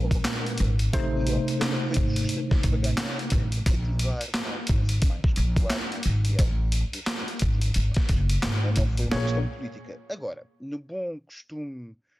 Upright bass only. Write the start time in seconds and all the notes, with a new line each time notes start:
Already playing: A#1
0.60 G#1
0.94 A1
1.97 G#1
2.52 muted upright bass stroke
2.64 A1
3.32 A1
3.67 A#1
4.70 G#1
5.24 muted upright bass stroke
5.37 A#1
6.05 G#1
6.39 A1
7.42 G#1
7.76 G#1
7.97 muted upright bass stroke
8.10 F#1
8.44 G#1
8.77 A1
9.12 A#1